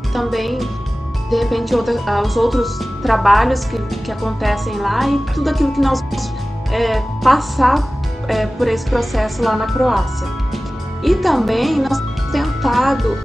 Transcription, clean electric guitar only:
X:1
M:4/4
L:1/16
Q:"Swing 16ths" 1/4=109
K:F#m
V:1 name="Clean electric guitar"
F,2 E2 C2 E2 A2 E2 C2 E2 | F,2 E2 C2 E2 A2 E2 C2 E2 | A,2 E2 C2 D E3 E2 C2 E2 | A,2 E2 C2 E2 G2 E2 C2 E2 |
F,2 D E C2 E2 C2 E2 C2 A2 | F,2 E2 C2 E2 C2 E2 C2 A2 |]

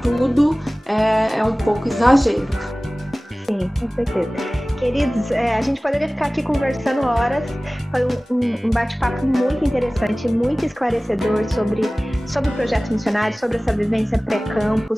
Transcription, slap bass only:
X:1
M:4/4
L:1/16
Q:1/4=97
K:Ador
V:1 name="Slap bass" clef=bass
=F,,,3 G,,,2 z A,,,2 z F,,, G,,, F,,, =F,, F,,, z F,,, | G,,,2 G,,,2 z G,, z G,,, G,,,2 B,,,2 z G,,, F,,, G,,, | A,,,3 B,,,2 z C,,2 A,,,2 B,,,2 z A,,, G,,, F,,, | G,,,2 G,,,3 z G,,2 G,,,2 G,,,2 z A,,, E,,, F,,, |
=F,,,3 G,,,2 z A,,,2 D,,2 B,,,2 z C,, ^F,,, G,,, | A,,,2 A,,,2 z A,, z A,,, A,,,2 C,,2 z A,,, F,,, G,,, |]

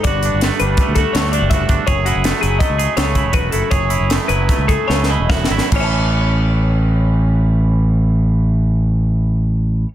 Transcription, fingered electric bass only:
X:1
M:5/4
L:1/16
Q:1/4=151
K:A
V:1 name="Fingered electric bass" clef=bass
=G,,,3 G,,,2 z G,,,2 z D,,2 z D,,3 F,,,3 G,,, z | F,,,3 F,,,2 z F,,,2 z C,,2 z C,,3 E,,,3 F,,, z | F,,,3 F,,,2 z F,,,2 z C,,2 z C,,3 E,,,3 G,,, z | A,,,16- A,,,4- |
A,,,16- A,,,4 |]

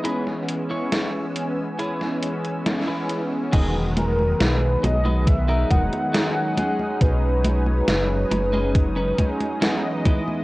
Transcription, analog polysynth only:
X:1
M:4/4
L:1/8
Q:1/4=69
K:E
V:1 name="Analog polysynth" clef=bass
[E,G,B,C]4- [E,G,B,C] [E,G,B,C] [E,G,B,C]2 | [D,F,G,B,]4- [D,F,G,B,] [F,G,B,D] [F,G,CD]2 | [F,G,CD]4- [F,G,CD] [F,G,CD] [E,G,B,d]2 |]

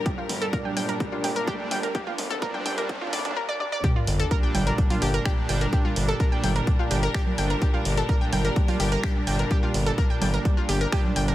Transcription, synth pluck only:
X:1
M:4/4
L:1/16
Q:1/4=127
K:Gm
V:1 name="Synth pluck"
G F z A B g g B z F G B G z g B | G F z A B g g B z F d D B d d d | G F z A B g g B z F G B G z g B | G F z A B g g B z F G B G z g B |
G F z A B g g B z F G B G z g B | G F z A B g g B z F G B G z g B |]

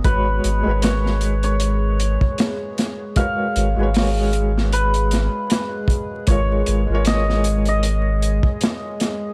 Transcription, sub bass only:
X:1
M:4/4
L:1/16
Q:"Swing 16ths" 1/4=77
K:G#dor
V:1 name="Sub bass" clef=bass
G,,,2 G,,, G,,,8 z4 z | z2 G,,, G,,,8 z4 z | G,,,2 G,,, G,,,8 z4 z |]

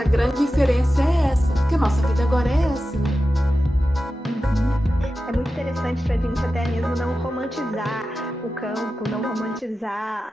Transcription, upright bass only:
X:1
M:4/4
L:1/16
Q:"Swing 16ths" 1/4=100
K:C#m
V:1 name="Upright bass" clef=bass
C,, z2 C,,6- C,, C,,6 | C,, z2 C,,6- C,, z3 G,,,3 | E,, z2 E,,6- E,, E,,6 | z16 |]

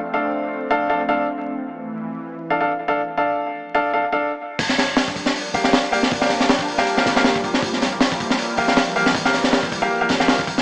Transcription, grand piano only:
X:1
M:4/4
L:1/16
Q:"Swing 16ths" 1/4=158
K:Gdor
V:1 name="Grand piano"
z [DAf]6 [DAf]2 [DAf] z [DAf]2 z3 | z8 z2 [DAf] [DAf] z2 [DAf] z | z [DAf]6 [DAf]2 [DAf] z [DAf]2 z3 | z8 z2 [B,Gf] [B,Gf] z2 [B,Gf] z |
z [B,Gf]6 [B,Gf]2 [B,Gf] z [B,Gf]2 z3 | z8 z2 [B,Gf] [B,Gf] z2 [B,Gf] z | z [B,Gf]6 [B,Gf]2 [B,Gf] z [B,Gf]2 z3 |]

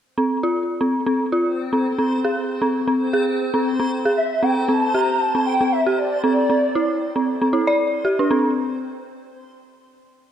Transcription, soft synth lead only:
X:1
M:4/4
L:1/8
Q:"Swing 16ths" 1/4=116
K:Cmix
V:1 name="Soft synth lead"
z8 | z8 | e g a b a g e d- | d4- d z3 |
z8 |]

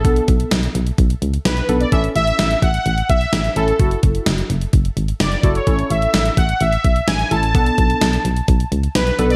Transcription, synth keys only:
X:1
M:4/4
L:1/8
Q:1/4=128
K:A
V:1 name="Synth keys"
[B,DA]3 z4 [B,DA] | [CEA]3 z4 [CEA] | [EFA]3 z4 [EFA] | [CEA]3 z4 [CEA] |
[B,DA]3 z4 [B,DA] |]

